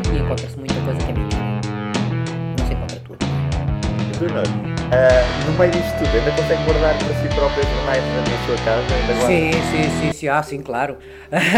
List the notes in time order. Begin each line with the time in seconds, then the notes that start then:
0.04 E2 B2, kick, closed hi-hat
0.38 closed hi-hat
0.68 E2 C#3, snare, closed hi-hat
1.00 E2 C#3, kick, closed hi-hat
1.16 G#2, kick
1.31 E2 B2, kick, closed hi-hat
1.63 G#2, closed hi-hat
1.94 E2 B2, snare, closed hi-hat
2.11 E3
2.26 E2 B2, closed hi-hat
2.58 E2 B2, kick, closed hi-hat
2.89 closed hi-hat
3.21 E2 C#3, snare, closed hi-hat
3.52 E2 C#3, kick, closed hi-hat
3.68 G#2, kick
3.83 E2 B2, kick, snare, closed hi-hat
3.99 snare
4.13 G#2, closed hi-hat
4.29 high tom
4.45 E2 B2, closed hi-hat, mid tom
4.65 E3
4.77 E2 B2, closed hi-hat, floor tom
4.93 floor tom
5.10 E1 E2 B2 E3, kick, crash, ride
5.41 E1 E2 B2 C#5, ride
5.60 E5
5.73 E1 E2 B2, snare, ride
6.04 D2 D3 A3 D4, kick, ride
6.21 E5
6.37 ride
6.67 G1 G2 D3 G3, kick, ride
7.00 E1 E2 B2 D5, snare, ride
7.31 D2 D3 A3 D4, kick, ride
7.62 kick, ride
7.94 ride
8.26 B1 B2 F#3 B3, snare, ride
8.57 ride
8.88 A1 A2 E3 A3 G5, kick, ride
9.21 E1 E2 B2, ride
9.52 E1 E2 B2 E3, snare, ride
9.57 F5
9.83 E5, ride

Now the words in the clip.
E encontra-se muita coisa que é mentira. Não se encontra tudo. E Leonor, uh, no meio disto tudo, ainda consegue guardar para si própria jornais na sua casa? Ainda guarda? Sim, sim, sim, sim, ah, sim, claro.